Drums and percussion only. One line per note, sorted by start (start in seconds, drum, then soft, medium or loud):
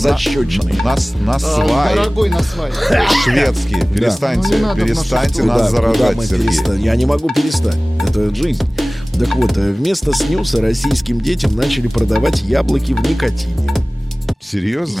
0.01 shaker soft
0.08 kick loud
0.08 closed hi-hat soft
0.26 snare loud
0.26 closed hi-hat medium
0.26 shaker medium
0.54 closed hi-hat soft
0.61 closed hi-hat medium
0.72 snare soft
0.72 shaker soft
0.79 low woodblock medium
0.90 low woodblock medium
0.90 shaker soft
0.97 kick loud
0.97 closed hi-hat medium
1.33 closed hi-hat medium
1.43 shaker soft
1.50 closed hi-hat soft
1.61 low woodblock medium
1.68 snare loud
1.68 closed hi-hat medium
1.86 low woodblock soft
1.97 closed hi-hat soft
2.04 closed hi-hat medium
2.22 shaker soft
2.32 low woodblock medium
2.32 shaker soft
2.39 kick loud
2.39 closed hi-hat medium
2.75 closed hi-hat medium
2.85 shaker soft
2.92 kick loud
2.92 closed hi-hat soft
3.10 snare loud
3.10 closed hi-hat medium
3.10 shaker medium
3.38 closed hi-hat soft
3.46 closed hi-hat medium
3.56 snare soft
3.56 shaker soft
3.74 low woodblock medium
3.74 shaker soft
3.81 kick loud
3.81 closed hi-hat medium
4.17 closed hi-hat medium
4.34 closed hi-hat soft
4.45 low woodblock medium
4.52 snare loud
4.52 closed hi-hat medium
4.70 low woodblock soft
4.80 closed hi-hat soft
4.88 closed hi-hat medium
5.16 low woodblock medium
5.16 shaker soft
5.23 kick loud
5.29 closed hi-hat medium
5.59 closed hi-hat medium
5.70 shaker soft
5.76 kick loud
5.76 closed hi-hat soft
5.94 snare loud
5.94 closed hi-hat medium
5.94 shaker medium
6.23 closed hi-hat soft
6.30 closed hi-hat medium
6.41 snare soft
6.41 shaker soft
6.48 low woodblock medium
6.58 low woodblock medium
6.58 shaker soft
6.65 kick loud
6.65 closed hi-hat medium
7.01 closed hi-hat medium
7.11 shaker soft
7.19 closed hi-hat soft
7.29 low woodblock medium
7.36 snare loud
7.36 closed hi-hat medium
7.47 closed hi-hat soft
7.54 low woodblock soft
7.65 closed hi-hat soft
7.72 closed hi-hat medium
8.00 low woodblock medium
8.00 shaker soft
8.07 kick loud
8.07 closed hi-hat medium
8.43 closed hi-hat medium
8.53 shaker soft
8.60 kick loud
8.60 closed hi-hat soft
8.78 snare loud
8.78 closed hi-hat medium
8.78 shaker medium
9.07 closed hi-hat soft
9.14 closed hi-hat medium
9.24 snare soft
9.24 shaker soft
9.31 low woodblock medium
9.42 low woodblock medium
9.42 shaker soft
9.49 kick loud
9.49 closed hi-hat medium
9.85 closed hi-hat medium
10.03 closed hi-hat soft
10.13 low woodblock medium
10.20 snare loud
10.20 closed hi-hat medium
10.38 low woodblock soft
10.49 closed hi-hat soft
10.56 closed hi-hat medium
10.84 low woodblock medium
10.84 shaker soft
10.91 kick loud
10.91 closed hi-hat medium
11.27 closed hi-hat medium
11.37 shaker soft
11.44 kick loud
11.44 closed hi-hat soft
11.47 closed hi-hat soft
11.50 closed hi-hat soft
11.53 closed hi-hat soft
11.62 snare loud
11.62 closed hi-hat medium
11.62 shaker medium
11.91 closed hi-hat soft
11.98 closed hi-hat medium
12.08 shaker soft
12.16 low woodblock medium
12.26 low woodblock medium
12.26 shaker soft
12.33 kick loud
12.33 closed hi-hat medium
12.69 closed hi-hat medium
12.79 shaker soft
12.87 closed hi-hat soft
12.97 low woodblock medium
13.04 snare loud
13.04 closed hi-hat medium
13.22 low woodblock soft
13.28 closed hi-hat soft
13.40 closed hi-hat medium
13.58 shaker soft
13.68 low woodblock medium
13.68 shaker soft
13.75 kick loud
13.75 closed hi-hat medium
14.11 closed hi-hat medium
14.22 shaker soft
14.29 kick loud
14.29 closed hi-hat soft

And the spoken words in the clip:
защечный. на- нас- А, насвай. Дорогой на свай. Шведский. Перестаньте, Ну, в перестаньте нас Куда- куда заражать, мы Сергей. перестанем? Я не могу перестать. Это жизнь. Так вот, э, вместо снюса российским детям начали продавать яблоки в никотине. Серьезно?